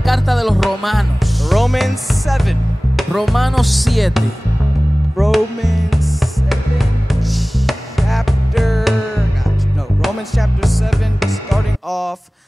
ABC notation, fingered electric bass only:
X:1
M:4/4
L:1/16
Q:1/4=102
K:Am
V:1 name="Fingered electric bass" clef=bass
G,,,3 G,,, z2 B,,,2 A,,,2 G,,,2 G,, z G,,, ^G,,, | A,,,3 C,, z2 A,,,2 C,,2 A,,,2 A,, z A,,, ^C,, | D,,3 D,, z2 E,,2 D,,2 z C,,2 D,, ^G,,,2 | A,,,3 C,, z2 A,,,2 C,,2 A,,,2 A,, z A,,, ^F,,, |
G,,,3 G,,, z2 B,,,2 A,,,2 G,,,2 G,, z G,,, ^G,,, |]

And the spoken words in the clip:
carta de los Romanos. Romans seven, Romanos 7. Romans seven chapter. Got you. No, Romans chapter seven, starting off